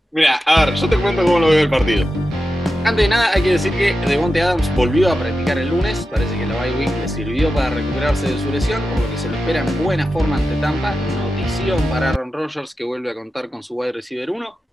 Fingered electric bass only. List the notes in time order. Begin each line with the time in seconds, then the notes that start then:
0.57 G1
0.92 A#1
1.45 G1
1.79 G1
1.96 G1
2.15 G1
2.33 F1
3.02 A#1
3.21 muted fingered electric bass stroke
3.37 G1
3.72 A#1
4.24 G1
4.59 G1
4.77 G1
4.94 G1
5.11 F1
5.81 A#1
5.99 muted fingered electric bass stroke
6.17 G1
6.52 A#1
7.04 G1
7.39 G1
7.57 D2
7.92 C2
8.09 G1
8.62 A#1
8.97 G1
9.33 A#1
9.86 G1
10.20 G1
10.37 D2
10.74 C2
10.92 G1
11.45 A#1
11.78 D#2